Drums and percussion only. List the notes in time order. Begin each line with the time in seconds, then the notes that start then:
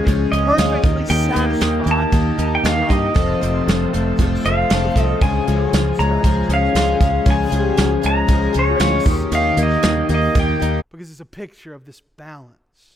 0.07 kick, closed hi-hat
0.33 closed hi-hat
0.58 snare, closed hi-hat
0.83 kick, closed hi-hat
1.10 closed hi-hat
1.36 closed hi-hat
1.61 snare, closed hi-hat
1.86 closed hi-hat
2.12 kick, closed hi-hat
2.39 closed hi-hat
2.65 snare, closed hi-hat
2.90 kick, closed hi-hat
3.16 kick, closed hi-hat
3.43 closed hi-hat
3.68 snare, closed hi-hat
3.94 closed hi-hat
4.19 kick, closed hi-hat
4.45 closed hi-hat
4.70 snare, closed hi-hat
4.96 kick, closed hi-hat
5.21 kick, closed hi-hat
5.47 closed hi-hat
5.73 snare, closed hi-hat
6.00 closed hi-hat
6.24 kick, closed hi-hat
6.50 closed hi-hat
6.75 snare, closed hi-hat
7.01 kick, closed hi-hat
7.26 kick, closed hi-hat
7.52 closed hi-hat
7.77 snare, closed hi-hat
8.03 closed hi-hat
8.28 kick, closed hi-hat
8.54 closed hi-hat
8.80 snare, closed hi-hat
9.05 kick, closed hi-hat
9.32 closed hi-hat
9.57 closed hi-hat
9.83 snare, closed hi-hat
10.09 closed hi-hat
10.35 kick, closed hi-hat
10.62 closed hi-hat